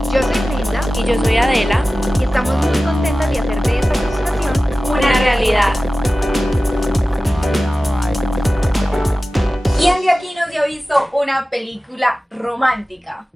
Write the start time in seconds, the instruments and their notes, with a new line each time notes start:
Already playing: wobble bass E1, ambient pad G3 D4 E4
0.04 shaker
0.22 wobble bass E1, grand piano D4 F#4 G4 B4, cross-stick, closed hi-hat, shaker
0.34 snare, closed hi-hat, shaker
0.51 shaker
0.65 wobble bass G1, shaker
0.82 closed hi-hat, shaker
0.94 wobble bass E1, closed hi-hat, shaker
1.14 shaker
1.24 grand piano D4 F#4 G4 B4, kick, cross-stick, closed hi-hat, shaker
1.36 wobble bass D#1
1.42 grand piano D4 F#4 G4 B4, closed hi-hat, shaker
1.55 wobble bass E1, snare, closed hi-hat, shaker
1.73 kick, shaker
1.85 shaker
2.03 closed hi-hat, shaker
2.15 kick, closed hi-hat, shaker
2.32 cross-stick, shaker
2.45 wobble bass D2, shaker
2.62 grand piano D4 F#4 G4 B4, cross-stick, closed hi-hat, shaker
2.74 snare, closed hi-hat, shaker
2.94 shaker
3.05 wobble bass C#2, shaker
3.22 closed hi-hat, shaker
3.34 wobble bass E1, closed hi-hat, shaker
3.53 shaker
3.65 grand piano D4 F#4 G4 B4, kick, closed hi-hat, shaker
3.82 grand piano D4 F#4 G4 B4, kick, closed hi-hat, shaker
3.95 wobble bass E1, snare, closed hi-hat, shaker
4.12 wobble bass G1, shaker
4.26 shaker
4.42 closed hi-hat, shaker
4.55 wobble bass E1, kick, closed hi-hat, shaker
4.72 cross-stick, shaker
4.85 shaker
5.02 wobble bass E1, grand piano D4 F#4 G4 B4, cross-stick, closed hi-hat, shaker
5.15 snare, closed hi-hat, shaker
5.33 shaker
5.45 wobble bass G1, shaker
5.62 closed hi-hat, shaker
5.75 wobble bass E1, closed hi-hat, shaker
5.94 shaker
6.05 grand piano D4 F#4 G4 B4, kick, cross-stick, closed hi-hat, shaker
6.16 wobble bass D#1
6.22 grand piano D4 F#4 G4 B4, closed hi-hat, shaker
6.35 wobble bass E1, snare, closed hi-hat, shaker
6.53 kick, shaker
6.65 shaker
6.83 closed hi-hat, shaker
6.95 kick, closed hi-hat, shaker
7.13 cross-stick, shaker
7.25 wobble bass D2, kick, snare, shaker
7.42 grand piano D4 F#4 G4 B4, closed hi-hat, shaker
7.55 snare, closed hi-hat, shaker
7.73 shaker
7.85 closed hi-hat, shaker
8.02 closed hi-hat, shaker
8.15 wobble bass E1, closed hi-hat, shaker
8.32 shaker
8.45 grand piano D4 F#4 G4 B4, kick, closed hi-hat, shaker
8.63 kick, closed hi-hat, shaker
8.75 wobble bass G1, snare, closed hi-hat, shaker
8.92 grand piano D4 F#4 G4 A4, shaker
9.05 kick, closed hi-hat, shaker
9.23 closed hi-hat, shaker
9.35 wobble bass E1, grand piano D4 F#4 G4 B4, kick, snare
9.65 wobble bass E1, grand piano D4 F#4 G4 B4, kick, crash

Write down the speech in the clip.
Yo soy Brenda. Y yo soy Adela. Y estamos muy contentas de hacer de esta frustración una, realidad. ¿Quién de aquí no se ha visto una película romántica?